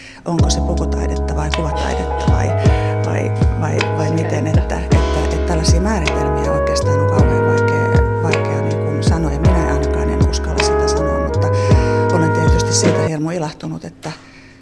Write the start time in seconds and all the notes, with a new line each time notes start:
0.38 C#2 C#3 G#3 D#4 E4, kick, closed hi-hat
0.42 B4 F#5
0.77 closed hi-hat
1.16 closed hi-hat
1.52 D#5 B5, finger snap, closed hi-hat
1.72 B4 G#5
1.91 A#4 F#5, closed hi-hat
2.11 B4 G#5
2.28 G2 A#4 F#5, kick, closed hi-hat
2.49 G#4 E5
2.64 G#2 G#3 D#4 A#4, kick, closed hi-hat
2.68 B4 F#5
3.04 closed hi-hat
3.42 kick, closed hi-hat
3.77 G#3 D#4 A#4, finger snap, closed hi-hat
3.81 B4 G#5
4.18 closed hi-hat
4.54 C2, kick, closed hi-hat
4.90 C#2 C#3 G#3 D#4 E4, kick, closed hi-hat, crash
4.95 F#4 B4
5.31 closed hi-hat
5.68 kick, closed hi-hat
6.04 C#3 G#3 D#4 E4, finger snap, closed hi-hat
6.08 F#4 G#4 A#4
6.44 C#5, closed hi-hat
6.81 G2 B4, closed hi-hat
7.16 G#2 G#3 D#4 F#4, kick, closed hi-hat
7.20 B3 A#4
7.57 closed hi-hat
7.95 kick, closed hi-hat
8.29 G#3 D#4 F#4, closed hi-hat
8.33 A#4 C#5, finger snap
8.71 closed hi-hat
9.07 C2, kick, closed hi-hat
9.43 C#2 C#3 G#3 D#4 E4, kick, closed hi-hat
9.48 F#4 B4
9.83 closed hi-hat
10.21 kick, closed hi-hat
10.56 C#3 G#3 D#4 E4 G#4, finger snap, closed hi-hat
10.60 F#4 G4
10.68 G#4
10.97 C#5, closed hi-hat
11.29 A#4
11.34 G2 B4, closed hi-hat
11.69 G#2 G#3 D#4 F#4, kick, closed hi-hat
11.73 B3 A#4
12.10 closed hi-hat
12.47 kick, closed hi-hat
12.82 G#3 D#4 F#4, snare, closed hi-hat
12.86 A#4 B4
12.94 C#5